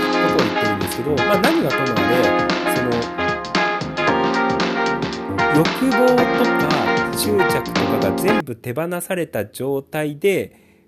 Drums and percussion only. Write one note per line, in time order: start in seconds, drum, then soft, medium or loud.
0.02 snare medium
0.13 closed hi-hat medium
0.28 kick medium
0.28 closed hi-hat medium
0.39 snare loud
0.39 clap medium
0.39 closed hi-hat medium
0.65 closed hi-hat medium
0.81 kick medium
0.81 snare medium
0.81 closed hi-hat soft
0.91 closed hi-hat medium
1.17 kick medium
1.17 closed hi-hat medium
1.33 kick medium
1.33 closed hi-hat medium
1.44 snare loud
1.44 clap medium
1.44 closed hi-hat medium
1.70 closed hi-hat medium
1.86 closed hi-hat medium
1.97 kick loud
1.97 closed hi-hat medium
2.13 snare medium
2.23 closed hi-hat medium
2.39 kick medium
2.39 closed hi-hat medium
2.50 snare loud
2.50 clap medium
2.50 closed hi-hat medium
2.76 kick medium
2.76 closed hi-hat medium
2.92 kick medium
2.92 snare medium
2.92 closed hi-hat medium
3.02 closed hi-hat medium
3.28 kick loud
3.28 closed hi-hat medium
3.45 closed hi-hat medium
3.55 snare loud
3.55 clap loud
3.55 closed hi-hat medium
3.81 kick medium
3.81 closed hi-hat medium
3.97 closed hi-hat medium
4.07 kick loud
4.07 closed hi-hat medium
4.24 snare medium
4.34 closed hi-hat medium
4.49 kick medium
4.49 closed hi-hat soft
4.60 snare loud
4.60 clap medium
4.60 closed hi-hat medium
4.86 closed hi-hat medium
5.02 kick medium
5.02 snare medium
5.02 closed hi-hat soft
5.13 closed hi-hat medium
5.39 kick loud
5.39 closed hi-hat medium
5.55 kick medium
5.55 closed hi-hat medium
5.65 snare loud
5.65 clap medium
5.65 closed hi-hat medium
5.91 closed hi-hat medium
6.08 closed hi-hat medium
6.18 kick loud
6.18 closed hi-hat medium
6.34 snare medium
6.44 closed hi-hat medium
6.60 kick medium
6.60 closed hi-hat soft
6.71 snare loud
6.71 clap loud
6.71 closed hi-hat medium
6.97 kick medium
6.97 closed hi-hat medium
7.13 kick medium
7.13 closed hi-hat medium
7.23 closed hi-hat medium
7.49 kick loud
7.49 closed hi-hat medium
7.66 closed hi-hat medium
7.75 snare loud
7.75 clap medium
7.75 closed hi-hat medium
8.02 kick medium
8.02 closed hi-hat medium
8.18 closed hi-hat soft
8.28 kick loud
8.28 closed hi-hat medium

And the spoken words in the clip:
ことを言ってるんですけど、まあ、何はともあれその欲望とか執着とかが全部手放された状態で